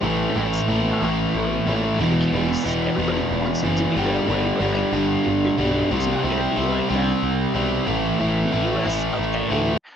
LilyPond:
<<
  \new Staff \with { instrumentName = "Overdriven electric guitar" } { \clef bass \time 6/8 \key a \minor \tempo 4. = 61 <a, e a>8 <a, e a>8 <a, e a>8 <a, e a>4 <a, e a>8 | <e, b, e>8 <e, b, e>8 <e, b, e>8 <e, b, e>4 <e, b, e>8 | <g, d g>8 <g, d g>8 <g, d g>8 <g, d g>4 <g, d g>8 | <c g c'>8 <c g c'>8 <c g c'>8 <c g c'>4 <c g c'>8 |
<a, e a>8 <a, e a>8 <a, e a>8 <a, e a>4 <a, e a>8 | }
  \new Staff \with { instrumentName = "Picked electric bass" } { \clef bass \time 6/8 \key a \minor a,,8 a,,8 a,,8 a,,8 a,,8 a,,8 | e,,8 e,,8 e,,8 e,,8 e,,8 fis,,8 | g,,8 g,,8 g,,8 g,,8 g,,8 b,,8 | c,8 c,8 c,8 c,8 c,8 b,,8 |
a,,8 a,,8 a,,8 a,,8 a,,8 d,8 | }
>>